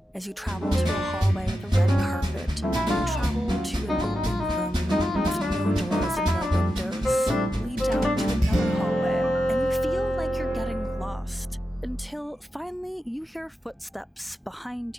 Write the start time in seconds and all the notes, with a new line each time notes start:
0.46 F2, brush sweep, kick, snare
0.61 G3 A3 C4 D4
0.71 E2 C4, kick, snare, hi-hat pedal
0.85 D4, snare, ride
0.96 F2, brush sweep
1.20 G2, kick, snare, hi-hat pedal
1.29 F2
1.38 D2
1.46 A2, brush sweep, kick, snare
1.71 G2 C4, kick, snare, hi-hat pedal
1.87 F3 G3 C4 C#4, snare
1.97 F2, brush sweep, kick, snare
2.22 D#2, kick, snare, hi-hat pedal
2.37 snare
2.47 D2, brush sweep, kick, snare
2.62 F3 A3 C4 E4
2.72 A#1 E4, kick, snare, hi-hat pedal
2.86 F3 A3 C4 D4, snare, ride
2.90 F4
2.97 C2, brush sweep
3.22 D2, kick, snare, hi-hat pedal
3.48 D#2 F#3 A#3 C#4 F4, brush sweep, kick, snare
3.73 C#2, kick, snare, hi-hat pedal
3.88 F#3 A#3 C4 D4 D#4
3.98 G#1 F4, brush sweep, kick, snare
4.16 D#4
4.23 A#1 F4, kick, snare, hi-hat pedal
4.40 D#4
4.48 C#2, brush sweep, kick, snare
4.74 D#2, kick, snare, hi-hat pedal
4.89 F3 G#3 C4 D#4, snare
4.99 F2 F4, brush sweep, kick, snare
5.14 F3 G#3 C4 D#4, muted upright bass stroke
5.24 D#2 F4, kick, snare, hi-hat pedal
5.40 D4, snare
5.50 G2, brush sweep, kick, snare
5.65 F3 A3 A#3 D4
5.75 F2, kick, snare, hi-hat pedal
5.90 E3 A3 A#3 D4 D#4, snare
6.00 C2 E4, brush sweep, kick, snare
6.15 D#4, muted upright bass stroke
6.25 E2 E4, kick, snare, hi-hat pedal
6.40 D4, muted upright bass stroke, snare
6.51 F2 G3 A3 C4 D4, brush sweep, kick, snare
6.75 D2, kick, snare, hi-hat pedal
6.91 snare
7.01 C2 C4, brush sweep, kick, snare
7.15 muted upright bass stroke
7.26 A#1 G3 A3 C4 E4, kick, snare, hi-hat pedal
7.30 D4
7.52 A1, brush sweep, kick, snare
7.66 muted upright bass stroke
7.76 G1 C4, hi-hat pedal, high tom
7.91 G3 A3 C4 D4, high tom
8.01 A1 D4, high tom
8.16 G3 A3 C4 D4, snare
8.27 C2, snare, hi-hat pedal
8.42 kick, crash
8.51 F1 F2 F3 G3 A3 C4 D4, kick, crash
8.67 cymbal swell
8.78 F4
8.85 A4
8.94 D5
9.03 F5
9.13 A5
9.24 D6
9.35 F6